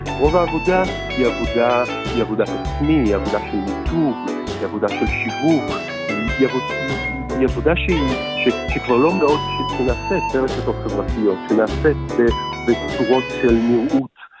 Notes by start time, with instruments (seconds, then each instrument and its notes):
Already playing: upright bass F#1
0.06 clean electric guitar A2 F#3, grand piano C#4 E4 G4 B4, overdriven electric guitar A5, closed hi-hat
0.24 upright bass E1, clean electric guitar A2 E3, kick, closed hi-hat
0.29 overdriven electric guitar F#5
0.48 overdriven electric guitar A5
0.65 clean electric guitar A2 E3, grand piano G4 B4, snare, closed hi-hat
0.69 overdriven electric guitar F#5
0.74 grand piano C#4 E4 G4 B4
0.84 upright bass G1, clean electric guitar A2 F#3, snare, closed hi-hat
0.89 overdriven electric guitar E5
1.10 overdriven electric guitar C#5
1.24 clean electric guitar A2 F#3, grand piano C#4 E4 G4 B4, closed hi-hat
1.30 overdriven electric guitar E5
1.44 upright bass A1, clean electric guitar A2 E3, overdriven electric guitar C#5, kick, closed hi-hat
1.70 overdriven electric guitar B4
1.85 clean electric guitar A2 E3, grand piano C#4 E4 G4 B4, closed hi-hat
1.90 overdriven electric guitar A4
2.04 upright bass B1, clean electric guitar A2 F#3, snare, closed hi-hat
2.45 clean electric guitar A2 F#3, grand piano C#4 E4 G4 B4, electric slide guitar G5, closed hi-hat
2.65 upright bass C#2, clean electric guitar A2 E3, kick, snare, closed hi-hat
2.84 electric slide guitar E5
3.05 clean electric guitar A2 E3, grand piano G4 B4, electric slide guitar C5, closed hi-hat
3.17 grand piano C#4 E4 G4 B4
3.25 upright bass D2, clean electric guitar A2 F#3, electric slide guitar A4, snare, closed hi-hat
3.46 electric slide guitar G4
3.66 clean electric guitar A2 F#3, grand piano C#4 E4 G4 B4, electric slide guitar E4, closed hi-hat
3.86 upright bass E2, clean electric guitar E2 B2, electric slide guitar D#4, kick, closed hi-hat
4.08 electric slide guitar D4
4.27 clean electric guitar E2 B2, grand piano D4 F#4 G#4 B4, electric slide guitar E4, closed hi-hat
4.47 clean electric guitar E2 C#3, upright bass F#2, snare, closed hi-hat
4.88 clean electric guitar E2 C#3, grand piano D4 F#4 G#4 B4, overdriven electric guitar G5, closed hi-hat
5.06 clean electric guitar E2 B2, upright bass G#2, overdriven electric guitar F#5, kick, closed hi-hat
5.29 overdriven electric guitar G5
5.48 clean electric guitar E2 B2, grand piano G#4 B4, overdriven electric guitar F#5, closed hi-hat
5.58 grand piano D4 F#4 G#4 D5
5.67 clean electric guitar E2 C#3, upright bass E2, snare, closed hi-hat
5.71 overdriven electric guitar E5
5.89 overdriven electric guitar C#5
6.08 clean electric guitar E2 C#3, grand piano D4 F#4 G#4 B4, overdriven electric guitar E5, closed hi-hat
6.27 upright bass D2, clean electric guitar D3 A3, overdriven electric guitar C5, kick, snare, closed hi-hat
6.50 overdriven electric guitar B4
6.68 clean electric guitar D3 A3, grand piano E4 F#4 A4 C5, overdriven electric guitar C5, closed hi-hat
6.88 upright bass B1, clean electric guitar D3 B3, snare, closed hi-hat
7.29 clean electric guitar D3 B3, grand piano E4 F#4 A4 C5, closed hi-hat
7.48 upright bass C2, clean electric guitar D3 A3, kick, snare, closed hi-hat
7.89 clean electric guitar D3 A3, grand piano A4 C5, overdriven electric guitar B4, closed hi-hat
7.99 grand piano E4 F#4 A4 C5
8.08 upright bass D2, clean electric guitar D3 B3, overdriven electric guitar D5, snare, closed hi-hat
8.48 clean electric guitar D3 B3, grand piano E4 F#4 A4 C5, overdriven electric guitar E5, closed hi-hat
8.68 upright bass A1, clean electric guitar A2 E3, overdriven electric guitar F#5, kick, closed hi-hat
8.90 overdriven electric guitar A5
9.09 clean electric guitar A2 E3, grand piano C#4 E4 G4 B4, closed hi-hat
9.27 upright bass F#1, clean electric guitar A2 F#3, snare, closed hi-hat
9.33 overdriven electric guitar B5
9.69 clean electric guitar A2 F#3, grand piano C#4 E4 G4 B4, closed hi-hat
9.73 overdriven electric guitar A5
9.88 upright bass G1, clean electric guitar A2 E3, kick, closed hi-hat
10.29 clean electric guitar A2 E3, grand piano G4 C#5, snare, closed hi-hat
10.39 grand piano C#4 E4 G4 B4
10.47 upright bass A1, clean electric guitar A2 F#3, electric slide guitar C5, snare, closed hi-hat
10.88 clean electric guitar A2 F#3, grand piano C#4 E4 G4 B4, closed hi-hat
11.06 clean electric guitar E2 B2, upright bass E2, electric slide guitar G4, kick, snare, closed hi-hat
11.30 electric slide guitar D4
11.48 clean electric guitar E2 B2, electric slide guitar C4, grand piano D4 F#4 G#4 B4, closed hi-hat
11.67 upright bass C#2, clean electric guitar E2 C#3, snare, closed hi-hat
11.71 electric slide guitar E4
12.08 clean electric guitar E2 C#3, grand piano D4 F#4 G#4 B4, closed hi-hat
12.27 upright bass D2, clean electric guitar E2 B2, overdriven electric guitar B5, kick, closed hi-hat
12.53 overdriven electric guitar F#5
12.68 clean electric guitar E2 B2, grand piano G#4 B4, snare, closed hi-hat
12.73 overdriven electric guitar E5
12.80 grand piano D4 F#4 G#4 B4
12.88 upright bass B1, clean electric guitar E2 C#3, snare, closed hi-hat
12.93 overdriven electric guitar C#5
13.13 overdriven electric guitar B4
13.28 clean electric guitar E2 C#3, grand piano D4 F#4 G#4 B4, closed hi-hat
13.48 upright bass A1, clean electric guitar A2 E3, kick, crash
13.89 clean electric guitar A2 E3, grand piano C#4 E4 G4 B4, snare, closed hi-hat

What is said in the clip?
רוב העבודה היא עבודה, היא עבודת עצמי, היא עבודה של מיתוג, היא עבודה של שיווק, היא, היא, עבוד, היא, היא, היא עבודה שהיא, ש, שכבר לא מאוד, ש, שנעשית ברשתות חברתיות, שנעשית ב, בצורות של נראות,